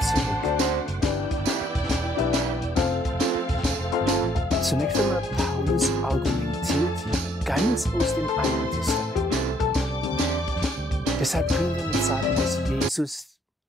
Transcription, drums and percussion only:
0.01 kick, closed hi-hat
0.15 kick, snare, closed hi-hat, tambourine
0.45 closed hi-hat
0.59 snare, closed hi-hat, tambourine
0.88 closed hi-hat
1.02 kick, snare, closed hi-hat, tambourine
1.31 kick, closed hi-hat
1.46 snare, closed hi-hat, tambourine
1.75 kick, closed hi-hat
1.83 snare
1.89 kick, snare, closed hi-hat, tambourine
2.19 closed hi-hat
2.33 snare, closed hi-hat, tambourine
2.62 closed hi-hat
2.76 kick, snare, closed hi-hat, tambourine
3.05 kick, closed hi-hat
3.20 snare, closed hi-hat, tambourine
3.49 kick, closed hi-hat
3.57 snare
3.64 kick, snare, closed hi-hat, tambourine
3.92 closed hi-hat
4.07 snare, closed hi-hat, tambourine
4.36 kick, closed hi-hat
4.51 kick, snare, closed hi-hat, tambourine
4.79 closed hi-hat
4.94 snare, closed hi-hat, tambourine
5.23 closed hi-hat
5.31 snare
5.38 kick, snare, closed hi-hat, tambourine
5.67 kick, closed hi-hat
5.81 snare, closed hi-hat, tambourine
6.10 kick, closed hi-hat
6.25 kick, snare, closed hi-hat, tambourine
6.54 closed hi-hat
6.69 snare, closed hi-hat, tambourine
6.98 closed hi-hat
7.06 snare
7.12 kick, snare, closed hi-hat, tambourine
7.41 kick, closed hi-hat
7.56 snare, closed hi-hat, tambourine
7.85 kick, closed hi-hat
8.00 kick, snare, closed hi-hat, tambourine
8.28 closed hi-hat
8.44 snare, closed hi-hat, tambourine
8.73 closed hi-hat
8.87 kick, snare, closed hi-hat, tambourine
9.16 kick, closed hi-hat
9.32 snare, closed hi-hat, tambourine
9.60 kick, closed hi-hat
9.74 kick, snare, closed hi-hat, tambourine
10.03 closed hi-hat
10.19 snare, closed hi-hat, tambourine
10.48 kick, closed hi-hat
10.56 snare
10.62 kick, snare, closed hi-hat, tambourine
10.91 kick, closed hi-hat
11.06 snare, closed hi-hat, tambourine
11.35 kick, closed hi-hat
11.49 kick, snare, closed hi-hat, tambourine
11.78 closed hi-hat
11.93 snare, closed hi-hat, tambourine
12.22 closed hi-hat
12.31 snare
12.36 kick, snare, closed hi-hat, tambourine
12.65 kick, closed hi-hat
12.81 snare, closed hi-hat, tambourine

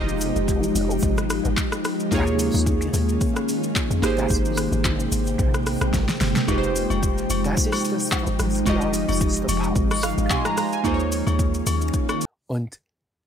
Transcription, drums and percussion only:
0.09 shaker
0.21 open hi-hat, shaker
0.36 shaker
0.48 kick, shaker
0.63 shaker
0.76 open hi-hat, shaker
0.91 shaker
1.03 kick, shaker
1.18 cross-stick, shaker
1.30 cross-stick, open hi-hat, shaker
1.45 shaker
1.57 kick, clap, shaker
1.72 cross-stick, shaker
1.85 cross-stick, open hi-hat, shaker
2.00 shaker
2.12 kick, shaker
2.27 shaker
2.39 open hi-hat, shaker
2.54 shaker
2.66 kick, shaker
2.82 shaker
2.94 open hi-hat, shaker
3.09 shaker
3.21 kick, shaker
3.36 cross-stick, shaker
3.49 open hi-hat, shaker
3.63 shaker
3.76 kick, clap, shaker
3.91 shaker
4.03 cross-stick, open hi-hat, shaker
4.18 shaker
4.30 kick, shaker
4.45 shaker
4.57 cross-stick, open hi-hat, shaker
4.73 shaker
4.85 kick, clap, shaker
5.00 shaker
5.12 open hi-hat, shaker
5.27 shaker
5.39 kick, shaker
5.54 cross-stick, shaker
5.66 cross-stick, open hi-hat, shaker
5.81 cross-stick, shaker
5.94 kick, snare, shaker
6.09 snare, shaker
6.21 snare, open hi-hat, shaker
6.36 snare, shaker
6.48 kick, high agogo, shaker
6.63 shaker
6.76 open hi-hat, shaker
6.90 high agogo, shaker
7.03 kick, shaker
7.18 shaker
7.30 open hi-hat, high agogo, shaker
7.45 shaker
7.57 kick, shaker
7.72 cross-stick, high agogo, shaker
7.85 open hi-hat, shaker
8.00 shaker
8.12 kick, clap, high agogo, low woodblock, shaker
8.27 shaker
8.39 cross-stick, open hi-hat, shaker
8.54 shaker
8.66 kick, high agogo, shaker
8.81 shaker
8.93 open hi-hat, shaker
9.09 high agogo, shaker
9.21 kick, shaker
9.36 shaker
9.49 open hi-hat, high agogo, shaker
9.64 shaker
9.76 kick, shaker
9.91 cross-stick, high agogo, shaker
10.03 cross-stick, open hi-hat, shaker
10.18 shaker
10.30 kick, clap, high agogo, low woodblock, shaker
10.45 cross-stick, shaker
10.57 cross-stick, open hi-hat, shaker
10.73 shaker
10.85 kick, high agogo, shaker
11.00 shaker
11.12 open hi-hat, shaker
11.27 high agogo, shaker
11.39 kick, shaker
11.54 shaker
11.67 open hi-hat, high agogo, shaker
11.81 shaker
11.94 kick, shaker
12.09 cross-stick, high agogo, shaker
12.21 open hi-hat, shaker

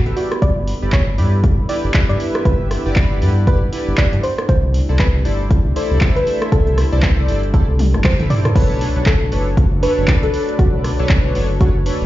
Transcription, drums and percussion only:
0.06 closed hi-hat
0.17 open hi-hat
0.32 cross-stick, closed hi-hat
0.42 kick, closed hi-hat
0.67 open hi-hat
0.92 kick, clap, closed hi-hat
1.18 open hi-hat
1.44 kick, closed hi-hat
1.69 open hi-hat
1.94 kick, clap, closed hi-hat
2.10 closed hi-hat
2.20 open hi-hat
2.35 cross-stick, closed hi-hat
2.45 kick, closed hi-hat
2.71 cross-stick, open hi-hat
2.96 kick, clap, closed hi-hat
3.22 open hi-hat
3.47 kick, closed hi-hat
3.73 open hi-hat
3.98 kick, clap, closed hi-hat
4.13 closed hi-hat
4.23 open hi-hat
4.38 cross-stick, closed hi-hat
4.49 kick, closed hi-hat
4.74 open hi-hat
4.99 kick, clap, closed hi-hat
5.25 open hi-hat
5.50 kick, closed hi-hat
5.76 open hi-hat
6.01 kick, clap, closed hi-hat
6.16 closed hi-hat
6.27 open hi-hat
6.42 cross-stick, closed hi-hat
6.52 kick, closed hi-hat
6.67 closed hi-hat
6.78 cross-stick, open hi-hat
6.93 closed hi-hat
7.03 kick, clap, closed hi-hat
7.28 open hi-hat
7.43 closed hi-hat
7.54 kick, closed hi-hat
7.79 open hi-hat, high tom
7.94 cross-stick, closed hi-hat, high tom
8.04 kick, clap, closed hi-hat, mid tom
8.20 closed hi-hat, mid tom
8.30 mid tom, open hi-hat
8.45 cross-stick, closed hi-hat, mid tom
8.56 kick, closed hi-hat, crash
8.81 open hi-hat
8.96 closed hi-hat
9.06 kick, clap, closed hi-hat
9.32 open hi-hat
9.57 kick, closed hi-hat
9.83 open hi-hat
10.08 kick, clap, closed hi-hat
10.23 closed hi-hat
10.34 open hi-hat
10.49 closed hi-hat
10.59 kick, closed hi-hat
10.84 cross-stick, open hi-hat
10.99 closed hi-hat
11.09 kick, clap, closed hi-hat
11.35 open hi-hat
11.61 kick, closed hi-hat
11.86 open hi-hat

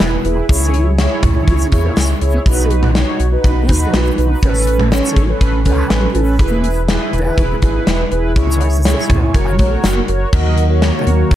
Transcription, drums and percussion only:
0.00 snare, closed hi-hat
0.25 closed hi-hat
0.49 kick, closed hi-hat
0.74 closed hi-hat
0.98 snare, closed hi-hat
1.23 kick, closed hi-hat, mid tom
1.47 kick, closed hi-hat
1.72 kick, closed hi-hat
1.97 snare, closed hi-hat
2.21 closed hi-hat
2.46 kick, closed hi-hat
2.70 closed hi-hat
2.83 mid tom
2.95 snare, closed hi-hat
3.20 closed hi-hat
3.44 kick, closed hi-hat
3.69 kick, closed hi-hat
3.94 snare, closed hi-hat
4.18 closed hi-hat
4.43 kick, closed hi-hat
4.67 closed hi-hat
4.79 mid tom
4.92 snare, closed hi-hat
5.16 kick, closed hi-hat
5.41 kick, closed hi-hat
5.65 kick, closed hi-hat
5.90 snare, closed hi-hat
6.15 closed hi-hat
6.39 kick, closed hi-hat
6.64 closed hi-hat
6.88 snare, closed hi-hat
7.13 closed hi-hat
7.38 kick, closed hi-hat
7.62 kick, closed hi-hat
7.87 snare, closed hi-hat
8.12 closed hi-hat
8.36 kick, closed hi-hat
8.61 closed hi-hat
8.85 snare, closed hi-hat
9.10 kick, closed hi-hat, mid tom
9.34 kick, closed hi-hat
9.59 kick, closed hi-hat
9.84 snare, closed hi-hat
10.08 closed hi-hat
10.33 kick, crash
10.57 closed hi-hat
10.82 snare, closed hi-hat
11.07 closed hi-hat
11.31 closed hi-hat

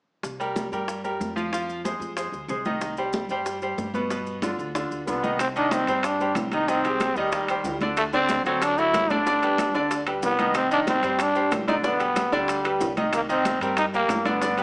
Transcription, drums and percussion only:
0.23 high bongo, high conga, maracas
0.41 high conga, maracas
0.56 high bongo, high conga, maracas
0.72 high bongo, high conga, maracas
0.88 high bongo, high conga, maracas
1.05 high bongo, high conga, maracas
1.21 high bongo, low bongo, high conga, maracas
1.37 high bongo, high conga, maracas
1.53 high bongo, high conga, maracas
1.69 high conga, maracas
1.85 high bongo, high conga, maracas
2.01 high bongo, high conga, maracas
2.17 high bongo, high conga, maracas
2.33 high bongo, high conga, maracas
2.49 high bongo, low bongo, high conga, maracas
2.65 high bongo, high conga, maracas
2.81 high bongo, high conga, maracas
2.97 high conga, maracas
3.13 high bongo, high conga, maracas
3.29 high bongo, high conga, maracas
3.46 high bongo, high conga, maracas
3.62 high bongo, high conga, maracas
3.78 high bongo, low bongo, high conga, maracas
3.94 high bongo, high conga, maracas
4.10 high bongo, high conga, maracas
4.27 high conga, maracas
4.42 high bongo, high conga, maracas
4.59 high bongo, high conga, maracas
4.75 high bongo, high conga, maracas
4.91 high bongo, high conga, maracas
5.07 high bongo, low bongo, high conga, maracas
5.24 high bongo, high conga, maracas
5.39 high bongo, high conga, high timbale, maracas
5.55 high conga, maracas
5.71 high bongo, high conga, high timbale, low timbale, maracas
5.87 high bongo, high conga, high timbale, maracas
6.03 high bongo, high conga, high timbale, maracas
6.20 high bongo, high conga, maracas
6.35 high bongo, low bongo, high conga, high timbale, low timbale, maracas
6.52 high bongo, high conga, high timbale, maracas
6.68 high bongo, high conga, maracas
6.84 high conga, high timbale, maracas
7.00 high bongo, high conga, high timbale, low timbale, maracas
7.16 high bongo, high conga, maracas
7.32 high bongo, high conga, high timbale, maracas
7.48 high bongo, high conga, high timbale, maracas
7.65 high bongo, low bongo, high conga, low timbale, maracas
7.81 high bongo, high conga, high timbale, maracas
7.97 high bongo, high timbale, maracas
8.13 high conga, maracas
8.29 high bongo, high conga, high timbale, low timbale, maracas
8.46 high bongo, high conga, high timbale, maracas
8.62 high bongo, high conga, high timbale, maracas
8.78 high bongo, high conga, maracas
8.94 high bongo, low bongo, high conga, high timbale, low timbale, maracas
9.10 high bongo, high conga, high timbale, maracas
9.26 high bongo, high conga, maracas
9.43 high conga, high timbale, maracas
9.58 high bongo, high conga, high timbale, low timbale, maracas
9.75 high bongo, high conga, maracas
9.91 high bongo, high conga, high timbale, maracas
10.07 high bongo, high conga, high timbale, maracas
10.23 high bongo, low bongo, high conga, low timbale, maracas
10.39 high bongo, high conga, high timbale, maracas
10.54 high bongo, high conga, high timbale, maracas
10.71 high conga, maracas
10.87 high bongo, high conga, high timbale, low timbale, maracas
11.03 high bongo, high conga, high timbale, maracas
11.19 high bongo, high conga, high timbale, maracas
11.35 high bongo, high conga, maracas
11.52 high bongo, low bongo, high conga, high timbale, low timbale, maracas
11.68 high bongo, high conga, high timbale, maracas
11.84 high bongo, high conga, maracas
12.00 high conga, high timbale, maracas
12.16 high bongo, high conga, high timbale, low timbale, maracas
12.32 high bongo, high conga, maracas
12.48 high bongo, high conga, high timbale, maracas
12.64 high bongo, high conga, high timbale, maracas
12.80 high bongo, low bongo, high conga, low timbale, maracas
12.97 high bongo, high conga, high timbale, maracas
13.13 high bongo, high conga, high timbale, maracas
13.29 high conga, maracas
13.45 high bongo, high conga, high timbale, low timbale, maracas
13.61 high bongo, high conga, high timbale, maracas
13.77 high bongo, high conga, high timbale, maracas
13.93 high bongo, high conga, maracas
14.09 high bongo, low bongo, high conga, high timbale, low timbale, maracas
14.25 high bongo, high conga, high timbale, maracas
14.42 high bongo, high conga, maracas
14.57 high conga, high timbale, maracas

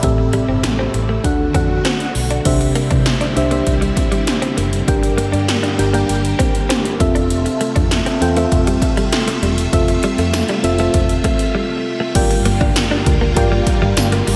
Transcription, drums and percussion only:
0.03 kick, closed hi-hat
0.33 closed hi-hat
0.63 snare, closed hi-hat
0.94 closed hi-hat
1.24 kick, closed hi-hat
1.54 kick, closed hi-hat
1.85 snare, closed hi-hat
2.00 closed hi-hat
2.15 open hi-hat
2.30 closed hi-hat
2.45 kick, closed hi-hat, crash
2.61 closed hi-hat
2.75 closed hi-hat
2.91 kick, closed hi-hat
3.06 snare, closed hi-hat
3.21 closed hi-hat
3.37 closed hi-hat
3.51 closed hi-hat
3.67 kick, closed hi-hat
3.82 closed hi-hat
3.97 kick, closed hi-hat
4.12 closed hi-hat
4.27 snare, closed hi-hat
4.42 closed hi-hat
4.58 closed hi-hat
4.73 closed hi-hat
4.88 kick, closed hi-hat
5.03 closed hi-hat
5.18 closed hi-hat
5.33 closed hi-hat
5.48 snare, closed hi-hat
5.64 closed hi-hat
5.79 closed hi-hat
5.94 closed hi-hat
6.09 closed hi-hat
6.25 closed hi-hat
6.39 kick, closed hi-hat
6.55 closed hi-hat
6.70 snare, closed hi-hat
6.85 closed hi-hat
7.00 kick, closed hi-hat
7.16 closed hi-hat
7.30 closed hi-hat
7.46 closed hi-hat
7.61 closed hi-hat
7.76 kick, closed hi-hat
7.91 snare, closed hi-hat
8.06 closed hi-hat
8.22 closed hi-hat
8.37 closed hi-hat
8.52 kick, closed hi-hat
8.67 closed hi-hat
8.82 kick, closed hi-hat
8.97 closed hi-hat
9.12 snare, closed hi-hat
9.28 closed hi-hat
9.43 closed hi-hat
9.58 closed hi-hat
9.73 kick, closed hi-hat
9.88 closed hi-hat
10.03 closed hi-hat
10.18 closed hi-hat
10.33 snare, closed hi-hat, tambourine
10.48 closed hi-hat
10.64 closed hi-hat
10.78 closed hi-hat
10.94 kick, closed hi-hat
11.09 closed hi-hat
11.24 kick, closed hi-hat
11.39 closed hi-hat
12.15 kick, closed hi-hat, crash
12.31 closed hi-hat
12.45 closed hi-hat
12.61 kick
12.76 snare, closed hi-hat, tambourine
13.06 kick, closed hi-hat
13.37 kick, closed hi-hat
13.67 kick, closed hi-hat
13.97 snare, closed hi-hat, tambourine
14.12 closed hi-hat
14.27 open hi-hat

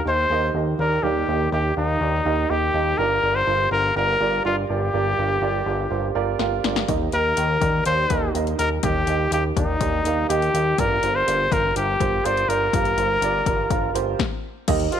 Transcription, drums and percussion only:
6.39 snare
6.64 snare
6.76 snare
6.88 kick, closed hi-hat
7.12 closed hi-hat
7.37 closed hi-hat
7.61 kick, closed hi-hat
7.86 closed hi-hat
8.10 kick, closed hi-hat
8.35 closed hi-hat
8.47 closed hi-hat
8.59 closed hi-hat
8.83 kick, closed hi-hat
9.07 closed hi-hat
9.32 closed hi-hat
9.57 kick, closed hi-hat
9.81 kick, closed hi-hat
10.05 closed hi-hat
10.30 closed hi-hat
10.42 closed hi-hat
10.55 closed hi-hat
10.78 kick, closed hi-hat
11.03 closed hi-hat
11.28 closed hi-hat
11.52 kick, closed hi-hat
11.76 closed hi-hat
12.00 kick, closed hi-hat
12.25 closed hi-hat
12.37 closed hi-hat
12.50 closed hi-hat
12.73 kick, closed hi-hat
12.85 closed hi-hat
12.98 closed hi-hat
13.22 closed hi-hat
13.46 kick, closed hi-hat
13.70 kick, closed hi-hat
13.95 closed hi-hat
14.19 kick, snare
14.68 kick, closed hi-hat, crash
14.80 closed hi-hat
14.92 closed hi-hat

